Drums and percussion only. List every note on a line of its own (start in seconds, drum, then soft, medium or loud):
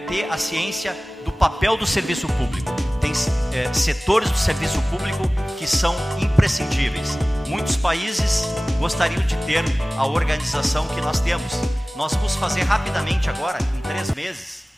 0.08 high woodblock medium
0.57 high woodblock medium
1.93 snare soft
2.04 snare medium
2.17 snare medium
2.29 kick loud
2.29 closed hi-hat medium
2.29 cabasa medium
2.43 cabasa soft
2.53 open hi-hat loud
2.53 high woodblock medium
2.60 closed hi-hat medium
2.67 closed hi-hat medium
2.67 cabasa medium
2.78 kick loud
2.78 snare loud
2.78 closed hi-hat medium
2.78 cabasa medium
2.92 cabasa soft
3.02 open hi-hat loud
3.16 closed hi-hat medium
3.16 cabasa medium
3.16 high woodblock medium
3.27 kick loud
3.27 closed hi-hat medium
3.27 cabasa medium
3.41 cabasa soft
3.52 open hi-hat loud
3.65 closed hi-hat medium
3.65 cabasa medium
3.76 kick loud
3.76 snare loud
3.76 closed hi-hat medium
3.76 cabasa medium
3.90 cabasa soft
4.01 open hi-hat medium
4.14 closed hi-hat medium
4.14 cabasa medium
4.25 kick loud
4.25 closed hi-hat medium
4.25 cabasa medium
4.39 cabasa soft
4.50 open hi-hat loud
4.50 high woodblock medium
4.57 closed hi-hat medium
4.63 closed hi-hat medium
4.63 cabasa medium
4.75 kick loud
4.75 snare loud
4.75 closed hi-hat medium
4.75 cabasa medium
4.89 cabasa soft
4.99 open hi-hat loud
5.12 closed hi-hat medium
5.12 cabasa medium
5.12 high woodblock medium
5.24 kick loud
5.24 closed hi-hat medium
5.24 cabasa medium
5.38 cabasa soft
5.48 open hi-hat loud
5.62 closed hi-hat medium
5.62 cabasa medium
5.73 kick loud
5.73 snare loud
5.73 closed hi-hat medium
5.73 cabasa medium
5.87 cabasa soft
5.97 open hi-hat medium
6.11 closed hi-hat medium
6.11 cabasa medium
6.11 high woodblock medium
6.22 kick loud
6.22 closed hi-hat medium
6.22 cabasa medium
6.36 cabasa soft
6.47 open hi-hat loud
6.47 high woodblock medium
6.53 closed hi-hat medium
6.60 closed hi-hat soft
6.60 cabasa medium
6.71 kick loud
6.71 snare loud
6.71 closed hi-hat medium
6.71 cabasa medium
6.86 cabasa soft
6.96 open hi-hat loud
7.09 closed hi-hat medium
7.09 cabasa medium
7.09 high woodblock medium
7.21 kick loud
7.21 closed hi-hat medium
7.21 cabasa medium
7.35 cabasa soft
7.45 open hi-hat loud
7.59 closed hi-hat medium
7.59 cabasa medium
7.70 kick loud
7.70 snare loud
7.70 closed hi-hat medium
7.70 cabasa medium
7.84 cabasa soft
7.94 open hi-hat loud
8.08 closed hi-hat medium
8.08 cabasa medium
8.19 kick loud
8.19 closed hi-hat medium
8.19 cabasa medium
8.33 cabasa soft
8.43 open hi-hat loud
8.43 high woodblock medium
8.50 closed hi-hat medium
8.57 closed hi-hat soft
8.57 cabasa medium
8.68 kick loud
8.68 snare loud
8.68 closed hi-hat medium
8.68 cabasa medium
8.82 cabasa soft
8.93 open hi-hat loud
9.06 closed hi-hat medium
9.06 cabasa medium
9.06 high woodblock medium
9.17 kick loud
9.17 closed hi-hat medium
9.17 cabasa medium
9.31 cabasa soft
9.42 open hi-hat loud
9.55 closed hi-hat medium
9.55 cabasa medium
9.66 kick loud
9.66 snare loud
9.66 closed hi-hat medium
9.66 cabasa medium
9.80 cabasa soft
9.91 open hi-hat medium
10.04 closed hi-hat soft
10.04 cabasa medium
10.04 high woodblock medium
10.15 kick loud
10.15 closed hi-hat medium
10.15 cabasa medium
10.29 cabasa soft
10.40 open hi-hat loud
10.40 high woodblock medium
10.47 closed hi-hat medium
10.53 closed hi-hat soft
10.53 cabasa medium
10.64 kick loud
10.64 snare loud
10.64 closed hi-hat medium
10.64 cabasa medium
10.79 cabasa soft
10.89 open hi-hat loud
11.02 closed hi-hat soft
11.02 cabasa medium
11.02 high woodblock medium
11.14 kick loud
11.14 closed hi-hat medium
11.14 cabasa medium
11.28 cabasa soft
11.38 open hi-hat loud
11.52 closed hi-hat medium
11.52 cabasa medium
11.63 kick loud
11.63 snare loud
11.63 closed hi-hat medium
11.63 cabasa medium
11.77 cabasa soft
11.88 open hi-hat medium
12.01 closed hi-hat medium
12.01 cabasa medium
12.12 kick loud
12.12 closed hi-hat medium
12.12 cabasa medium
12.26 cabasa soft
12.37 open hi-hat loud
12.37 high woodblock medium
12.44 closed hi-hat medium
12.50 closed hi-hat medium
12.50 cabasa medium
12.61 kick loud
12.61 snare loud
12.61 closed hi-hat medium
12.61 cabasa medium
12.76 cabasa soft
12.86 open hi-hat medium
12.99 closed hi-hat medium
12.99 cabasa medium
12.99 high woodblock medium
13.11 kick loud
13.11 closed hi-hat medium
13.11 cabasa medium
13.25 cabasa soft
13.35 open hi-hat loud
13.48 closed hi-hat medium
13.48 cabasa medium
13.60 kick loud
13.60 snare loud
13.60 closed hi-hat medium
13.60 cabasa medium
13.74 cabasa soft
13.84 open hi-hat medium
13.98 closed hi-hat medium
13.98 cabasa medium
13.98 high woodblock medium
14.09 kick loud
14.09 closed hi-hat medium
14.09 cabasa medium